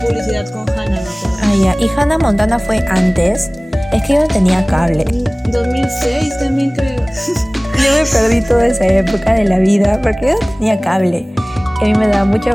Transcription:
Already playing: B2 F#3 B3 D5 F#5
0.00 closed hi-hat
0.10 B1 D4, kick, closed hi-hat
0.19 C#5, closed hi-hat
0.29 B2 B4, closed hi-hat
0.39 B2
0.48 closed hi-hat
0.67 A1 A2 C#5 A5, kick, closed hi-hat
0.77 closed hi-hat
0.86 A1 E3, kick, closed hi-hat
0.96 E5, closed hi-hat
1.05 D5 B5, closed hi-hat
1.12 closed hi-hat
1.18 closed hi-hat
1.24 A1 A3 E5, kick, closed hi-hat
1.34 closed hi-hat
1.43 A2 C#6, finger snap, snare, closed hi-hat
1.53 D5, closed hi-hat
1.62 A1 C#4, kick, closed hi-hat
1.72 C#5, closed hi-hat
1.81 A2 C#5, closed hi-hat
2.01 A1, kick, closed hi-hat
2.20 E1 E3 E5, kick, closed hi-hat
2.30 closed hi-hat
2.39 E1 G3, kick, closed hi-hat
2.49 D5, closed hi-hat
2.58 C#5, closed hi-hat
2.65 closed hi-hat
2.71 closed hi-hat
2.77 E1 B3 D5, kick, closed hi-hat
2.87 closed hi-hat
2.96 E3 E5, finger snap, snare, closed hi-hat
3.06 closed hi-hat
3.16 E1 E4, kick, closed hi-hat
3.25 D5, closed hi-hat
3.34 E3 C#5, closed hi-hat
3.54 closed hi-hat
3.73 G1 G2 D5 G5, kick, closed hi-hat
3.83 closed hi-hat
3.92 G1 D3, kick, closed hi-hat
4.02 E5, closed hi-hat
4.11 D5 B5, closed hi-hat
4.16 closed hi-hat
4.21 closed hi-hat
4.25 closed hi-hat
4.30 G1 G3 E5, finger snap, kick, snare, open hi-hat
4.40 closed hi-hat
4.49 G2 A5, finger snap, snare, closed hi-hat
4.59 D5, closed hi-hat
4.68 G1 B3 G5, kick, closed hi-hat
4.78 C#5, closed hi-hat
4.87 G2 D5, closed hi-hat
4.94 closed hi-hat
5.00 closed hi-hat
5.07 G1, kick, closed hi-hat
5.13 closed hi-hat
5.19 closed hi-hat
5.25 B1 B2 D5 F#5, kick, closed hi-hat
5.32 closed hi-hat
5.39 closed hi-hat
5.44 D2 F#3, kick, closed hi-hat
5.55 C#5, closed hi-hat
5.64 B4, closed hi-hat
5.70 closed hi-hat
5.77 closed hi-hat
5.83 B1 B3 C#5, kick, closed hi-hat
5.92 closed hi-hat
6.02 B2 D5, finger snap, snare, closed hi-hat
6.11 closed hi-hat
6.21 B1 D4, kick, closed hi-hat
6.31 C#5, closed hi-hat
6.40 B2 B4, closed hi-hat
6.50 B2
6.60 closed hi-hat
6.78 A1 A2 C#5 A5, kick, closed hi-hat
6.88 closed hi-hat
6.98 A1 E3, kick, closed hi-hat
7.07 E5, closed hi-hat
7.17 D5 B5, closed hi-hat
7.23 closed hi-hat
7.30 closed hi-hat
7.36 A1 A3 E5, kick, closed hi-hat
7.45 closed hi-hat
7.55 A2 C#6, finger snap, snare, closed hi-hat
7.64 D5, closed hi-hat
7.74 A1 C#4, kick, closed hi-hat
7.84 C#5, closed hi-hat
7.93 A2 C#5, closed hi-hat
8.12 A1, kick, closed hi-hat
8.31 E1 E3 E5, kick, closed hi-hat
8.41 closed hi-hat
8.51 E1 G3, kick, closed hi-hat
8.60 D5, closed hi-hat
8.70 C#5, closed hi-hat
8.76 closed hi-hat
8.83 closed hi-hat
8.89 E1 B3 D5, kick, closed hi-hat
8.98 closed hi-hat
9.08 E3 E5, finger snap, snare, closed hi-hat
9.17 closed hi-hat
9.27 E1 E4, kick, closed hi-hat
9.37 D5, closed hi-hat
9.46 E3 C#5, closed hi-hat
9.66 closed hi-hat
9.84 G1 G2 D5 G5, kick, closed hi-hat
9.94 closed hi-hat
10.03 G1 D3, kick, closed hi-hat
10.13 E5, closed hi-hat
10.22 D5 B5, closed hi-hat
10.27 closed hi-hat
10.32 closed hi-hat
10.37 closed hi-hat
10.41 G1 G3 E5, finger snap, kick, snare, open hi-hat
10.51 closed hi-hat
10.61 G2 A5
10.71 D5
10.80 B3 G5
10.90 C#5
10.99 G2 D5
11.37 B1 B2 D3 B3 F#4 F#5 D6, kick, closed hi-hat, crash
11.47 closed hi-hat
11.56 D2 F#3, kick, closed hi-hat
11.66 C#6, closed hi-hat
11.76 B5, closed hi-hat
11.85 closed hi-hat
11.95 B1 B3 C#6, kick, closed hi-hat
12.04 closed hi-hat
12.13 B2 D6, finger snap, snare, closed hi-hat
12.23 closed hi-hat
12.33 B1 D4, kick
12.42 C#6, closed hi-hat

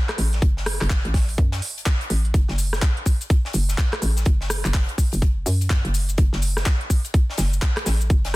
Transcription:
0.09 cross-stick, clap, closed hi-hat
0.18 A1, closed hi-hat, open hi-hat
0.33 snare, closed hi-hat
0.42 F#1, kick, closed hi-hat
0.57 snare
0.66 cross-stick, closed hi-hat, open hi-hat
0.81 F#1, cross-stick, clap, closed hi-hat
0.90 kick, snare, clap
1.05 A1, closed hi-hat
1.14 kick, snare, closed hi-hat, open hi-hat
1.29 closed hi-hat, open hi-hat
1.38 F#2, kick, closed hi-hat
1.52 snare, closed hi-hat
1.62 closed hi-hat, open hi-hat
1.78 closed hi-hat
1.86 kick, snare, clap, closed hi-hat
2.01 closed hi-hat
2.10 A1, closed hi-hat, open hi-hat
2.25 closed hi-hat
2.34 F#1, kick, closed hi-hat, cabasa
2.48 F#1, snare
2.58 closed hi-hat, open hi-hat, cabasa
2.73 cross-stick, snare, cabasa
2.82 kick, snare, clap, closed hi-hat, cabasa
2.97 closed hi-hat
3.06 kick, closed hi-hat, open hi-hat, cabasa
3.21 closed hi-hat, cabasa
3.30 kick, closed hi-hat, cabasa
3.45 snare
3.53 F#1, closed hi-hat, open hi-hat, cabasa
3.69 snare, cabasa
3.78 kick, snare, clap, closed hi-hat, cabasa
3.93 cross-stick, clap, closed hi-hat
4.02 A1, closed hi-hat, open hi-hat, cabasa
4.17 snare, closed hi-hat, cabasa
4.25 F#1, kick, closed hi-hat, cabasa
4.41 snare
4.50 cross-stick, closed hi-hat, open hi-hat, cabasa
4.65 F#1, clap, closed hi-hat, cabasa
4.74 kick, snare, clap, closed hi-hat, open hi-hat, cabasa
4.89 closed hi-hat
4.98 kick, closed hi-hat, open hi-hat, cabasa
5.12 F#1, closed hi-hat, open hi-hat, cabasa
5.22 kick, closed hi-hat, cabasa
5.46 F#2, closed hi-hat, open hi-hat, cabasa
5.61 closed hi-hat, cabasa
5.70 kick, snare, clap, closed hi-hat, cabasa
5.85 F#1, closed hi-hat
5.94 closed hi-hat, open hi-hat, cabasa
6.09 closed hi-hat, cabasa
6.18 F#1, kick, closed hi-hat, cabasa
6.33 F#1, snare
6.42 closed hi-hat, open hi-hat, cabasa
6.57 cross-stick, snare, cabasa
6.66 kick, snare, clap, closed hi-hat, cabasa
6.81 closed hi-hat
6.90 kick, closed hi-hat, open hi-hat, cabasa
7.04 closed hi-hat, cabasa
7.14 kick, closed hi-hat, cabasa
7.30 snare
7.38 F#1, snare, closed hi-hat, open hi-hat, cabasa
7.53 cabasa
7.62 kick, clap, closed hi-hat, cabasa
7.77 cross-stick, clap, closed hi-hat
7.86 A1, snare, closed hi-hat, open hi-hat, cabasa
8.01 closed hi-hat, cabasa
8.10 F#1, kick, closed hi-hat, cabasa
8.25 snare, closed hi-hat

